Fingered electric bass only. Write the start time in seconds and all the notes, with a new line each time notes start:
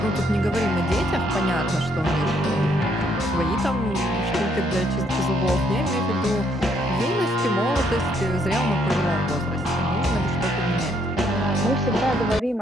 Already playing: G1
0.15 F1
0.53 F1
1.28 B1
1.67 F1
2.06 G1
2.82 A1
3.19 C2
3.57 C2
3.95 A#1
4.33 D#2
4.71 C2
5.09 C2
5.86 F#2
6.24 C2
6.62 C2
6.99 A#2
7.76 F1
8.12 F1
8.52 D2
8.89 G1
9.27 F1
9.64 F1
10.41 B1
10.79 F1
11.18 G1
11.92 A1
12.31 G1